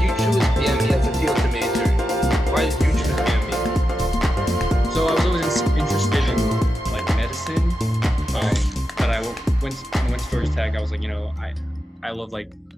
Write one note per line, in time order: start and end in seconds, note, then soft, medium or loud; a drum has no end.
0.00 2.82 A5 medium
0.08 0.22 E4 medium
0.08 0.22 G4 medium
0.08 0.22 A4 medium
0.08 0.22 C5 medium
0.08 0.22 E5 loud
0.08 closed hi-hat soft
0.08 cabasa soft
0.18 0.50 A2 loud
0.18 closed hi-hat medium
0.18 open hi-hat loud
0.18 tambourine medium
0.31 closed hi-hat soft
0.31 tambourine soft
0.31 high conga medium
0.31 cabasa medium
0.42 kick loud
0.42 snare loud
0.42 clap loud
0.42 closed hi-hat medium
0.42 tambourine soft
0.42 cabasa medium
0.56 0.64 D2 medium
0.56 0.88 E4 medium
0.56 0.88 G4 medium
0.56 0.88 A4 medium
0.56 0.88 C5 medium
0.56 0.88 E5 loud
0.56 closed hi-hat soft
0.56 cabasa soft
0.66 0.76 C2 medium
0.66 closed hi-hat medium
0.66 open hi-hat loud
0.66 tambourine medium
0.66 high conga medium
0.80 0.87 A2 medium
0.80 finger snap medium
0.80 snare medium
0.80 closed hi-hat soft
0.80 tambourine soft
0.80 cabasa medium
0.90 1.08 C2 loud
0.90 1.24 F4 medium
0.90 1.24 G4 medium
0.90 1.24 A#4 medium
0.90 1.24 C5 medium
0.90 1.24 F5 medium
0.90 kick loud
0.90 closed hi-hat medium
0.90 tambourine soft
0.90 cabasa medium
1.04 closed hi-hat soft
1.04 high conga medium
1.04 cabasa soft
1.14 1.24 C2 medium
1.14 closed hi-hat medium
1.14 open hi-hat loud
1.14 tambourine medium
1.27 1.41 F4 medium
1.27 1.41 G4 medium
1.27 1.41 A#4 medium
1.27 1.41 C5 medium
1.27 1.41 F5 medium
1.27 finger snap medium
1.27 closed hi-hat soft
1.27 tambourine medium
1.27 cabasa medium
1.37 kick loud
1.37 snare loud
1.37 clap loud
1.37 closed hi-hat medium
1.37 tambourine soft
1.37 high conga medium
1.37 cabasa medium
1.51 closed hi-hat soft
1.51 cabasa soft
1.62 1.86 F4 loud
1.62 1.86 G4 medium
1.62 1.86 A#4 medium
1.62 1.86 C5 loud
1.62 1.86 F5 loud
1.62 closed hi-hat medium
1.62 open hi-hat loud
1.62 tambourine medium
1.75 finger snap medium
1.75 snare medium
1.75 closed hi-hat soft
1.75 tambourine soft
1.75 high conga loud
1.75 cabasa medium
1.85 kick loud
1.85 closed hi-hat medium
1.85 tambourine soft
1.85 cabasa medium
1.99 2.07 F4 medium
1.99 2.07 G4 medium
1.99 2.07 A#4 medium
1.99 2.07 C5 medium
1.99 2.07 F5 loud
1.99 closed hi-hat soft
1.99 cabasa soft
2.09 2.33 F4 loud
2.09 2.33 G4 medium
2.09 2.33 A#4 medium
2.09 2.33 C5 medium
2.09 2.33 F5 loud
2.09 closed hi-hat medium
2.09 open hi-hat loud
2.09 tambourine loud
2.22 2.76 C2 loud
2.22 closed hi-hat soft
2.22 tambourine medium
2.22 high conga medium
2.22 cabasa medium
2.33 kick loud
2.33 clap loud
2.33 closed hi-hat medium
2.33 cabasa medium
2.47 2.60 F4 medium
2.47 2.60 G4 medium
2.47 2.60 A#4 medium
2.47 2.60 C5 medium
2.47 2.60 F5 loud
2.47 closed hi-hat soft
2.47 cabasa soft
2.56 closed hi-hat medium
2.56 open hi-hat loud
2.56 tambourine medium
2.56 high conga medium
2.70 closed hi-hat soft
2.70 tambourine medium
2.70 cabasa medium
2.80 2.99 D2 loud
2.80 3.15 F4 medium
2.80 3.15 A4 medium
2.80 3.15 C5 medium
2.80 3.15 D5 medium
2.80 3.15 F5 medium
2.80 10.44 C6 medium
2.80 kick loud
2.80 closed hi-hat medium
2.80 tambourine soft
2.80 crash medium
2.80 impact medium
2.94 closed hi-hat soft
2.94 high conga medium
3.04 3.14 D2 medium
3.04 closed hi-hat medium
3.04 open hi-hat loud
3.04 tambourine medium
3.18 3.32 F4 medium
3.18 3.32 A4 medium
3.18 3.32 C5 medium
3.18 3.32 D5 medium
3.18 3.32 F5 medium
3.18 finger snap medium
3.18 closed hi-hat soft
3.18 tambourine medium
3.27 kick loud
3.27 snare loud
3.27 clap loud
3.27 closed hi-hat medium
3.27 tambourine soft
3.27 high conga medium
3.42 closed hi-hat soft
3.52 3.76 F4 loud
3.52 3.76 A4 medium
3.52 3.76 C5 medium
3.52 3.76 D5 medium
3.52 3.76 F5 loud
3.52 snare soft
3.52 closed hi-hat medium
3.52 open hi-hat loud
3.52 tambourine loud
3.65 finger snap medium
3.65 closed hi-hat soft
3.65 tambourine medium
3.65 high conga loud
3.76 kick loud
3.76 closed hi-hat medium
3.76 tambourine soft
3.89 4.03 F4 medium
3.89 4.03 A4 medium
3.89 4.03 C5 medium
3.89 4.03 D5 medium
3.89 4.03 F5 loud
3.89 closed hi-hat soft
3.99 4.31 D1 loud
3.99 closed hi-hat medium
3.99 open hi-hat loud
3.99 tambourine medium
4.13 closed hi-hat soft
4.13 tambourine medium
4.13 high conga medium
4.23 kick loud
4.23 snare loud
4.23 clap loud
4.23 closed hi-hat medium
4.23 tambourine soft
4.37 4.44 G2 medium
4.37 4.69 F4 medium
4.37 4.69 A4 medium
4.37 4.69 C5 medium
4.37 4.69 D5 medium
4.37 4.69 F5 medium
4.37 closed hi-hat soft
4.47 4.57 F2 medium
4.47 closed hi-hat medium
4.47 open hi-hat loud
4.47 tambourine medium
4.47 high conga loud
4.61 4.68 D1 medium
4.61 finger snap medium
4.61 snare soft
4.61 closed hi-hat soft
4.61 tambourine medium
4.71 4.89 G1 medium
4.71 5.05 F4 medium
4.71 5.05 G4 medium
4.71 5.05 A#4 medium
4.71 5.05 D5 medium
4.71 5.05 F5 medium
4.71 kick loud
4.71 closed hi-hat medium
4.71 tambourine soft
4.84 closed hi-hat soft
4.84 high conga medium
4.95 5.05 G1 medium
4.95 closed hi-hat medium
4.95 open hi-hat loud
4.95 tambourine medium
5.08 5.22 F4 medium
5.08 5.22 G4 medium
5.08 5.22 A#4 medium
5.08 5.22 D5 medium
5.08 5.22 F5 medium
5.08 finger snap medium
5.08 closed hi-hat soft
5.08 tambourine medium
5.18 kick loud
5.18 snare loud
5.18 clap loud
5.18 closed hi-hat medium
5.18 tambourine soft
5.18 high conga medium
5.32 closed hi-hat soft
5.42 5.67 F4 loud
5.42 5.67 G4 medium
5.42 5.67 A#4 medium
5.42 5.67 D5 medium
5.42 5.67 F5 loud
5.42 closed hi-hat medium
5.42 open hi-hat loud
5.42 tambourine loud
5.56 finger snap medium
5.56 snare soft
5.56 closed hi-hat soft
5.56 tambourine medium
5.56 high conga medium
5.66 kick loud
5.66 closed hi-hat medium
5.66 tambourine soft
5.80 5.94 F4 medium
5.80 5.94 G4 medium
5.80 5.94 A#4 medium
5.80 5.94 D5 medium
5.80 5.94 F5 loud
5.80 closed hi-hat soft
5.90 6.22 G2 loud
5.90 closed hi-hat medium
5.90 open hi-hat loud
5.90 tambourine medium
6.04 closed hi-hat soft
6.04 tambourine medium
6.04 high conga medium
6.14 kick loud
6.14 snare loud
6.14 clap loud
6.14 closed hi-hat medium
6.14 tambourine soft
6.27 6.35 C2 medium
6.27 6.59 E4 medium
6.27 6.59 G4 medium
6.27 6.59 A4 medium
6.27 6.59 C5 medium
6.27 6.59 E5 medium
6.27 closed hi-hat soft
6.37 6.48 A1 medium
6.37 closed hi-hat medium
6.37 open hi-hat loud
6.37 tambourine medium
6.37 high conga medium
6.51 6.59 A2 medium
6.51 closed hi-hat soft
6.51 tambourine medium
6.62 6.80 A1 loud
6.62 kick loud
6.62 closed hi-hat medium
6.75 closed hi-hat soft
6.85 6.95 A1 medium
6.85 closed hi-hat medium
6.85 open hi-hat loud
6.99 finger snap medium
6.99 closed hi-hat soft
7.09 kick loud
7.09 snare loud
7.09 clap loud
7.09 closed hi-hat medium
7.23 closed hi-hat soft
7.33 snare soft
7.33 closed hi-hat medium
7.33 open hi-hat loud
7.47 finger snap medium
7.47 closed hi-hat soft
7.56 kick loud
7.56 closed hi-hat medium
7.70 closed hi-hat soft
7.81 8.12 A2 loud
7.81 closed hi-hat medium
7.81 open hi-hat loud
7.94 closed hi-hat soft
8.04 kick loud
8.04 snare loud
8.04 clap loud
8.04 closed hi-hat medium
8.18 8.25 D2 medium
8.18 closed hi-hat soft
8.28 8.38 C2 medium
8.28 closed hi-hat medium
8.28 open hi-hat loud
8.42 8.49 A2 medium
8.42 finger snap medium
8.42 snare medium
8.42 closed hi-hat soft
8.52 8.70 C2 medium
8.52 kick loud
8.52 closed hi-hat medium
8.66 closed hi-hat soft
8.76 8.86 C2 medium
8.76 closed hi-hat medium
8.76 open hi-hat loud
8.90 finger snap medium
8.90 closed hi-hat soft
8.99 kick loud
8.99 snare loud
8.99 clap loud
8.99 closed hi-hat medium
9.13 closed hi-hat soft
9.23 closed hi-hat medium
9.23 open hi-hat loud
9.37 finger snap medium
9.37 snare soft
9.37 closed hi-hat soft
9.47 kick loud
9.47 closed hi-hat medium
9.61 closed hi-hat soft
9.71 closed hi-hat medium
9.71 open hi-hat loud
9.85 closed hi-hat soft
9.94 kick loud
9.94 snare loud
9.94 clap loud
9.94 closed hi-hat medium
10.08 10.25 A#1 medium
10.08 closed hi-hat soft
10.19 closed hi-hat medium
10.19 open hi-hat loud
10.32 10.40 C2 medium
10.32 closed hi-hat soft
10.43 11.81 D2 medium